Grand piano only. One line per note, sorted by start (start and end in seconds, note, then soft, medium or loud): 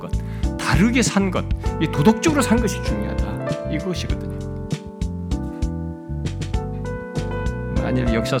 0.00 0.45 G3 soft
0.00 0.45 A3 soft
0.00 0.44 D4 medium
0.43 0.84 E3 soft
0.43 0.84 B3 soft
0.43 0.84 D4 medium
1.64 2.06 F#3 soft
1.64 2.06 A3 soft
1.64 2.06 B3 medium
1.64 1.96 A4 medium
1.94 2.37 B4 medium
2.26 2.84 F3 soft
2.26 2.85 A3 soft
2.26 2.85 B3 medium
2.39 2.83 B4 loud
2.85 4.06 E3 soft
2.85 4.06 A3 soft
2.85 4.06 A#3 soft
2.85 4.07 D4 soft
2.85 3.42 C5 medium
3.40 3.48 E5 medium
3.47 3.90 D5 medium
4.09 4.50 G3 soft
4.09 4.51 A3 soft
4.09 4.51 D4 soft
5.31 5.72 E3 soft
5.31 5.72 B3 soft
5.31 5.73 D4 soft
6.53 6.95 F#3 soft
6.53 6.95 A3 soft
6.53 6.95 B3 soft
6.53 6.60 A4 medium
6.85 7.28 B4 medium
7.15 7.73 F3 soft
7.15 7.74 A3 soft
7.15 7.74 B3 medium
7.31 7.78 B4 medium
7.76 8.38 E3 soft
7.76 8.38 A3 soft
7.76 8.38 A#3 soft
7.76 8.38 D4 medium
7.76 8.08 C5 medium
8.06 8.38 E5 medium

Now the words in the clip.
것, 다르게 산 것, 도덕적으로 산 것이 중요하다. 이것이거든요. 만일 역사